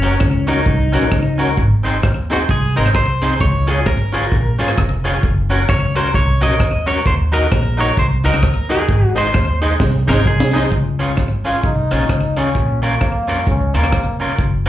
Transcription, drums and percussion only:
0.02 closed hi-hat
0.20 kick, cross-stick
0.48 closed hi-hat
0.66 kick
0.93 closed hi-hat
1.12 kick, cross-stick
1.39 closed hi-hat
1.57 kick
1.85 closed hi-hat
2.03 kick, cross-stick
2.31 closed hi-hat
2.49 kick
2.77 closed hi-hat
2.86 cross-stick
2.95 kick, cross-stick
3.22 closed hi-hat
3.40 kick
3.68 closed hi-hat
3.86 kick, cross-stick
4.14 closed hi-hat
4.32 kick
4.59 closed hi-hat
4.68 cross-stick
4.78 kick, cross-stick
5.05 closed hi-hat
5.23 kick
5.51 closed hi-hat
5.69 kick, cross-stick
5.96 closed hi-hat
6.14 kick
6.42 closed hi-hat
6.60 kick, cross-stick
6.87 open hi-hat
7.06 kick, hi-hat pedal
7.33 closed hi-hat
7.52 kick, cross-stick
7.80 closed hi-hat
7.97 kick
8.25 closed hi-hat
8.34 cross-stick
8.43 kick, cross-stick
8.70 closed hi-hat
8.89 kick
9.16 closed hi-hat
9.34 kick, cross-stick
9.62 closed hi-hat
9.80 kick, snare
10.10 snare
10.26 kick
10.40 snare
10.56 snare
10.72 kick
10.99 closed hi-hat
11.17 kick, cross-stick
11.45 closed hi-hat
11.64 kick
11.91 cross-stick, closed hi-hat
12.09 kick, cross-stick
12.37 closed hi-hat
12.55 kick
12.83 closed hi-hat
13.01 kick, cross-stick
13.29 closed hi-hat
13.47 kick
13.74 cross-stick, closed hi-hat
13.84 cross-stick
13.92 kick, cross-stick
14.20 open hi-hat
14.39 kick, hi-hat pedal

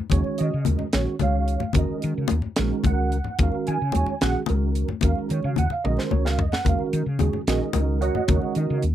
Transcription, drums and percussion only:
0.10 kick, closed hi-hat, high conga, low conga
0.24 low conga
0.38 closed hi-hat
0.65 closed hi-hat, high conga
0.79 low conga
0.93 snare, closed hi-hat
1.19 closed hi-hat, high conga
1.48 closed hi-hat
1.60 low conga
1.73 kick, closed hi-hat, high conga, low conga
2.02 closed hi-hat
2.28 closed hi-hat, high conga
2.42 low conga
2.56 snare, closed hi-hat
2.69 low conga
2.84 kick, closed hi-hat, high conga
3.12 closed hi-hat
3.24 low conga
3.39 kick, closed hi-hat, high conga, low conga
3.52 low conga
3.67 closed hi-hat
3.92 closed hi-hat, high conga
4.06 low conga
4.21 snare, closed hi-hat
4.46 closed hi-hat, high conga
4.75 closed hi-hat
4.88 low conga
5.01 kick, closed hi-hat, high conga, low conga
5.29 closed hi-hat, low conga
5.42 low conga
5.56 closed hi-hat, high conga
5.70 low conga
5.85 high tom
5.97 snare, low conga
6.11 high conga
6.26 snare
6.39 floor tom
6.52 snare, low conga
6.65 kick, closed hi-hat, high conga, low conga
6.79 low conga
6.93 closed hi-hat
7.19 closed hi-hat, high conga
7.33 low conga
7.47 snare, closed hi-hat
7.60 low conga
7.73 closed hi-hat, high conga
8.02 closed hi-hat
8.15 low conga
8.28 kick, closed hi-hat, high conga, low conga
8.41 low conga
8.55 closed hi-hat
8.82 closed hi-hat

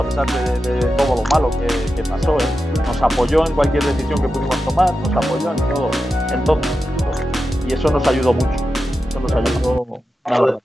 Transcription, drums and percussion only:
0.11 closed hi-hat
0.29 snare, closed hi-hat
0.46 kick, open hi-hat
0.55 closed hi-hat
0.64 closed hi-hat
0.82 kick, closed hi-hat
0.99 snare, closed hi-hat
1.08 kick
1.17 open hi-hat
1.34 kick, closed hi-hat
1.52 closed hi-hat
1.70 snare, closed hi-hat
1.87 kick, open hi-hat
1.97 closed hi-hat
2.05 closed hi-hat
2.23 kick, closed hi-hat
2.40 snare, closed hi-hat
2.58 open hi-hat
2.76 kick, closed hi-hat
2.85 snare
2.93 closed hi-hat
3.11 snare, closed hi-hat
3.28 kick, open hi-hat
3.38 closed hi-hat
3.46 closed hi-hat
3.64 kick, closed hi-hat
3.82 snare, closed hi-hat
3.91 kick
3.99 open hi-hat
4.17 kick, closed hi-hat
4.34 closed hi-hat
4.52 snare, closed hi-hat
4.70 kick, open hi-hat
4.79 closed hi-hat
4.87 closed hi-hat
5.05 kick, closed hi-hat
5.23 snare, closed hi-hat
5.40 open hi-hat
5.58 kick, closed hi-hat
5.76 closed hi-hat
5.93 snare, closed hi-hat
6.11 kick, open hi-hat
6.20 closed hi-hat
6.29 closed hi-hat
6.46 kick, closed hi-hat
6.64 snare, closed hi-hat
6.73 kick
6.82 open hi-hat
6.99 kick, closed hi-hat
7.17 closed hi-hat
7.34 snare, closed hi-hat
7.52 kick, open hi-hat
7.61 closed hi-hat
7.70 closed hi-hat
7.87 kick, closed hi-hat
8.05 snare, closed hi-hat
8.23 open hi-hat
8.40 kick, closed hi-hat
8.58 closed hi-hat
8.76 snare, closed hi-hat
8.85 closed hi-hat
8.93 kick, open hi-hat
9.03 closed hi-hat
9.11 closed hi-hat
9.29 kick, closed hi-hat
9.46 snare, closed hi-hat
9.55 kick, closed hi-hat
9.64 open hi-hat

